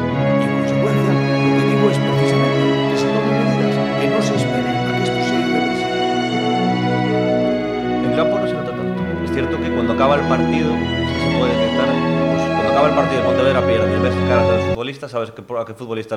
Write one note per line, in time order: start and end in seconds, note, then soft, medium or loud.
0.00 0.12 E1 medium
0.00 0.12 E2 medium
0.00 0.15 E2 medium
0.00 0.15 B2 medium
0.00 0.29 G#3 medium
0.00 0.12 B3 medium
0.00 1.43 E4 medium
0.00 0.62 G#4 medium
0.00 0.12 B4 medium
0.00 0.15 B4 medium
0.00 0.45 E5 medium
0.00 0.15 B5 medium
0.12 4.31 C#2 medium
0.12 4.31 C#3 medium
0.12 4.03 C#3 medium
0.12 1.09 G#3 medium
0.12 0.28 C#4 medium
0.12 1.09 E4 medium
0.12 0.27 G#4 medium
0.12 2.09 C#5 medium
0.29 1.60 G#3 medium
0.29 0.46 E4 medium
0.29 0.46 C#5 medium
0.45 0.62 C#4 medium
0.45 0.62 G#4 medium
0.45 0.78 E5 medium
0.62 0.78 E4 medium
0.62 1.10 G#4 medium
0.62 0.79 C#5 medium
0.79 0.94 C#4 medium
0.79 0.94 G#4 medium
0.79 1.27 E5 medium
0.95 1.11 E4 medium
0.95 1.11 C#5 medium
0.95 3.01 E6 medium
1.11 2.11 G#3 medium
1.11 1.28 C#4 medium
1.11 2.11 E4 medium
1.11 2.65 G#4 medium
1.11 1.28 G#4 medium
1.11 1.74 G#5 loud
1.28 1.44 E4 medium
1.28 1.44 C#5 medium
1.28 2.47 E5 medium
1.44 1.60 C#4 medium
1.44 3.56 E4 soft
1.44 1.60 G#4 medium
1.61 1.94 G#3 medium
1.61 1.78 E4 medium
1.61 1.78 C#5 medium
1.78 1.95 C#4 medium
1.78 2.12 C#4 medium
1.78 1.95 G#4 medium
1.78 2.13 B5 medium
1.95 2.29 G#3 medium
1.95 2.13 E4 medium
1.95 2.13 C#5 medium
2.13 3.19 G#3 medium
2.13 2.29 C#4 medium
2.13 3.95 C#4 medium
2.13 3.19 E4 medium
2.13 2.29 G#4 medium
2.13 3.20 E5 medium
2.13 2.48 C#6 medium
2.30 3.75 G#3 soft
2.30 2.48 E4 medium
2.30 2.48 C#5 medium
2.48 2.66 C#4 medium
2.48 2.66 G#4 medium
2.48 2.83 E5 medium
2.48 2.85 B5 medium
2.66 2.84 E4 soft
2.66 3.19 G#4 medium
2.66 2.84 C#5 soft
2.84 3.01 C#4 medium
2.84 3.01 G#4 medium
2.84 3.37 E5 medium
2.84 3.21 A5 medium
3.02 3.21 E4 soft
3.02 3.21 C#5 medium
3.02 5.34 E6 medium
3.20 4.33 G#3 medium
3.20 3.39 C#4 medium
3.20 4.33 E4 medium
3.20 4.38 G#4 medium
3.20 3.39 G#4 medium
3.20 4.33 E5 medium
3.20 3.58 G#5 medium
3.38 3.58 E4 soft
3.38 3.58 C#5 soft
3.38 4.74 E5 soft
3.57 3.75 C#4 medium
3.57 6.72 E4 soft
3.57 3.75 G#4 soft
3.57 3.96 F#5 medium
3.76 4.14 G#3 soft
3.76 3.96 E4 soft
3.76 3.96 C#5 soft
3.96 4.38 C#4 soft
3.96 4.16 C#4 soft
3.96 4.15 G#4 soft
3.96 4.35 E5 medium
4.15 4.38 G#3 soft
4.15 4.35 E4 soft
4.15 4.35 C#5 soft
4.34 8.76 B1 medium
4.34 8.76 B2 medium
4.34 5.50 B2 medium
4.34 6.67 B2 medium
4.34 6.68 B3 medium
4.34 6.66 E4 medium
4.34 4.54 F#4 medium
4.34 4.54 B4 soft
4.34 8.55 F#5 medium
4.34 8.36 F#5 medium
4.55 6.11 B3 soft
4.55 4.75 E4 soft
4.55 4.73 F#4 soft
4.74 4.93 F#4 soft
4.74 4.95 B4 soft
4.74 5.74 E5 soft
4.95 5.15 E4 soft
4.95 5.14 F#4 soft
4.95 5.54 B4 soft
5.15 5.34 F#4 soft
5.15 5.34 B4 soft
5.15 7.43 F#5 soft
5.35 5.54 E4 soft
5.35 5.54 F#4 soft
5.35 6.72 E6 soft
5.55 6.28 F#4 medium
5.55 7.24 B4 soft
5.75 6.72 E5 soft
5.93 8.19 F#4 soft
6.13 6.49 B3 soft
6.31 8.57 F#3 soft
6.31 6.69 A4 medium
6.50 6.86 B3 soft
6.68 9.00 B2 medium
6.68 8.59 B3 medium
6.68 8.63 D#4 medium
6.68 7.06 B4 medium
6.87 8.38 B3 soft
7.06 7.44 A4 medium
7.06 8.00 D#5 soft
7.25 7.81 B4 soft
7.44 7.83 G#4 medium
7.44 9.00 F#5 soft
7.63 9.00 D#6 soft
7.82 8.97 F#4 medium
7.82 9.52 B4 soft
8.01 9.00 D#5 soft
8.21 9.00 F#4 soft
8.39 8.77 B3 soft
8.58 9.00 F#3 soft
8.78 9.15 B3 soft
8.97 13.14 E1 medium
8.97 13.13 E2 medium
8.97 11.13 E2 medium
8.97 11.11 B3 medium
8.97 11.10 E4 medium
8.97 13.14 E4 medium
8.97 11.10 B4 medium
9.16 10.61 B3 soft
9.35 9.71 E5 soft
9.54 10.08 B4 soft
9.72 10.26 E5 soft
9.90 13.20 E6 soft
10.08 11.17 B4 soft
10.08 10.76 G#5 medium
10.27 13.21 E5 soft
10.45 13.20 E4 soft
10.62 10.96 B3 soft
10.79 11.17 B2 soft
10.79 11.14 B5 medium
10.97 11.17 B3 soft
11.14 13.20 E2 medium
11.14 14.75 C#4 medium
11.14 14.75 C#5 medium
11.14 12.13 C#5 medium
11.14 11.31 C#6 medium
11.31 12.50 C#4 soft
11.31 11.48 A5 medium
11.49 12.17 C#5 soft
11.49 11.84 B5 medium
11.66 12.34 G#4 soft
11.83 13.20 G#5 soft
11.83 12.18 A5 medium
12.01 13.98 C#6 medium
12.17 13.49 C#5 medium
12.17 13.17 E5 medium
12.17 13.18 G#5 medium
12.35 13.20 G#4 soft
12.52 12.84 C#4 medium
12.69 13.00 E3 soft
12.85 13.33 C#4 soft
13.01 13.20 E3 medium
13.17 14.75 F#1 medium
13.17 14.75 F#2 medium
13.17 14.75 F#4 medium
13.17 13.51 D#5 medium
13.35 14.45 C#4 soft
13.51 14.13 C#5 medium
13.51 13.83 C#5 medium
13.67 14.29 F#4 medium
13.83 14.14 D#5 medium
13.83 14.75 F#5 medium
13.99 14.75 C#6 medium
14.15 14.75 C#5 medium
14.15 14.75 A5 medium
14.31 14.75 F#4 soft
14.46 14.75 C#4 soft
14.63 14.75 C#3 soft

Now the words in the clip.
Y en consecuencia, lo que digo es precisamente que se tomen medidas, que no se espere a que esto sea irreversible. En campo no se nota tanto. Es cierto que cuando acaba el partido sí se puede detectar, pues cuando acaba el partido el Pontevedra pierde y ves caras de los futbolistas, sabes que a qué futbolista